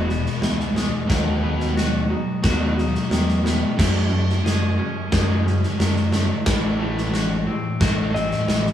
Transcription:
0.00 0.26 E1 medium
0.00 0.42 G#3 medium
0.00 1.76 F#4 medium
0.07 0.38 E2 medium
0.07 0.39 B2 medium
0.07 1.09 B3 medium
0.07 snare soft
0.26 snare soft
0.41 0.93 C#2 medium
0.41 0.72 E2 medium
0.41 0.72 B2 medium
0.41 1.09 E3 medium
0.41 snare medium
0.60 snare soft
0.74 1.05 E2 medium
0.74 1.06 B2 medium
0.74 1.09 G#3 medium
0.74 snare medium
1.07 2.11 D#2 medium
1.07 1.40 B2 loud
1.07 2.78 D#3 medium
1.07 1.40 F#3 loud
1.07 1.41 B3 loud
1.07 kick loud
1.07 snare loud
1.41 1.74 B2 medium
1.41 1.74 F#3 medium
1.41 1.74 B3 medium
1.41 3.11 B3 medium
1.60 snare soft
1.75 2.06 B2 medium
1.75 2.06 F#3 medium
1.75 2.43 F#4 medium
1.75 snare medium
2.09 2.40 B2 medium
2.09 2.40 F#3 medium
2.09 2.76 D#4 medium
2.43 2.95 D#2 loud
2.43 2.75 B2 loud
2.43 2.75 F#3 loud
2.43 2.76 B3 loud
2.43 4.44 F#4 medium
2.43 kick loud
2.43 snare medium
2.76 3.07 B2 medium
2.76 3.07 F#3 medium
2.76 3.78 D#4 medium
2.76 snare soft
2.95 snare soft
3.10 3.62 E2 medium
3.10 3.41 B2 medium
3.10 3.78 D#3 medium
3.10 3.41 F#3 medium
3.10 snare medium
3.28 snare soft
3.43 3.74 B2 medium
3.43 3.75 F#3 medium
3.43 3.78 B3 medium
3.43 snare medium
3.76 4.09 F#2 loud
3.76 5.46 F#2 medium
3.76 4.80 F#2 medium
3.76 4.09 C#3 loud
3.76 4.10 F#3 medium
3.76 kick loud
3.76 snare loud
3.76 crash medium
4.10 4.41 F#2 medium
4.10 4.42 C#3 medium
4.10 5.80 A3 medium
4.29 snare soft
4.44 4.75 F#2 medium
4.44 4.76 C#3 medium
4.44 5.11 G#4 medium
4.44 snare medium
4.78 5.09 F#2 medium
4.78 5.09 C#3 medium
4.78 5.44 C#4 medium
5.12 5.44 F#2 loud
5.12 5.63 F#2 loud
5.12 5.44 C#3 loud
5.12 5.44 F#3 loud
5.12 6.47 G#4 medium
5.12 kick loud
5.12 snare loud
5.45 5.76 F#2 medium
5.45 5.76 C#3 medium
5.45 6.47 C#4 medium
5.45 snare soft
5.63 snare soft
5.79 6.10 F#2 medium
5.79 6.30 F#2 medium
5.79 6.10 C#3 medium
5.79 7.50 F#3 medium
5.79 snare loud
5.96 snare soft
6.12 6.44 F#2 medium
6.12 6.44 C#3 medium
6.12 6.46 A3 medium
6.12 snare medium
6.46 7.48 A1 loud
6.46 8.14 A2 medium
6.46 6.78 A2 loud
6.46 6.79 E3 loud
6.46 6.79 A3 medium
6.46 kick loud
6.46 snare loud
6.79 7.11 A2 loud
6.79 7.12 E3 loud
6.79 8.48 A3 medium
6.79 7.12 A3 loud
6.98 snare soft
7.13 7.44 A2 medium
7.13 7.44 E3 medium
7.13 7.79 F#4 medium
7.13 snare medium
7.47 7.78 A2 medium
7.47 7.78 E3 medium
7.47 8.13 C4 medium
7.80 8.31 A1 loud
7.80 8.12 A2 loud
7.80 8.13 E3 loud
7.80 8.13 A3 loud
7.80 8.73 F#4 medium
7.80 kick loud
7.80 snare loud
8.14 8.45 A2 medium
8.14 8.45 E3 medium
8.14 8.73 C4 medium
8.14 8.73 D#5 medium
8.14 snare soft
8.31 snare soft
8.47 8.73 A1 medium
8.47 8.73 A2 medium
8.47 8.73 E3 medium
8.47 8.73 E3 loud
8.47 snare medium
8.67 snare soft

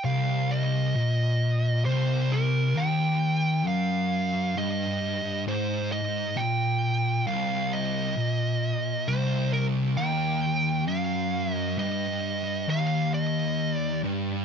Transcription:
0.05 0.94 C2 loud
0.05 0.51 F5 loud
0.51 1.82 D#5 loud
0.95 1.84 A#2 loud
1.85 2.75 C2 loud
1.85 2.32 C5 medium
2.32 2.78 A#4 medium
2.76 3.66 D#2 loud
2.76 3.67 G5 medium
3.66 4.55 F#2 loud
3.66 4.60 F5 loud
4.57 5.46 G2 loud
4.57 5.43 D#5 loud
5.47 6.36 G#2 loud
5.47 5.92 C5 medium
5.92 6.38 D#5 medium
6.37 7.26 A#2 loud
6.37 7.27 G5 loud
7.27 8.16 C2 loud
7.27 7.73 F5 loud
7.73 9.11 D#5 loud
8.17 9.06 A#2 loud
9.08 9.96 C2 loud
9.08 9.53 C5 medium
9.53 9.65 A#4 medium
9.97 10.88 D#2 loud
9.97 10.83 G5 loud
10.88 11.77 F#2 loud
10.88 11.54 F5 loud
11.54 11.79 D#5 loud
11.78 12.67 G2 loud
11.78 12.70 D#5 medium
12.67 14.02 D#2 loud
12.67 13.14 F5 loud
13.14 13.72 D#5 medium
13.72 14.00 D5 medium
14.04 14.44 G2 loud

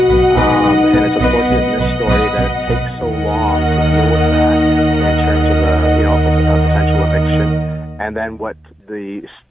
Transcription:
0.00 0.34 F#4 medium
0.00 2.74 D#5 soft
0.00 2.74 F#5 soft
0.09 0.17 B1 soft
0.09 0.17 B2 soft
0.09 0.18 B4 soft
0.35 0.44 B1 medium
0.35 0.44 B2 medium
0.35 1.04 D#4 medium
0.35 0.62 B4 medium
0.35 0.62 D#5 medium
0.64 0.73 B1 soft
0.64 0.72 B2 soft
0.64 0.73 B4 soft
0.64 0.73 D#5 soft
0.92 1.00 B1 soft
0.92 1.00 B2 soft
0.92 1.02 B4 soft
1.20 1.29 B1 soft
1.20 1.28 B2 soft
1.20 1.77 B3 soft
1.20 1.48 B4 soft
1.20 1.48 D#5 soft
1.49 1.57 B1 soft
1.49 1.58 B2 soft
1.49 1.58 B4 soft
1.49 1.59 D#5 soft
1.78 1.86 B1 soft
1.78 1.87 B2 soft
1.78 1.88 B4 soft
2.07 2.15 B1 soft
2.07 2.16 B2 soft
2.07 2.36 B4 soft
2.07 2.36 D#5 soft
2.37 2.45 B1 soft
2.37 2.46 B2 soft
2.37 2.47 B4 soft
2.37 2.47 D#5 soft
2.69 2.77 B1 soft
2.69 2.77 B2 soft
2.69 2.79 B4 soft
2.99 7.40 D#2 soft
2.99 7.40 D#3 soft
2.99 7.38 D#4 soft
2.99 7.42 A#4 soft
2.99 7.38 D#5 soft
2.99 7.42 D#5 soft
2.99 7.39 F#5 soft

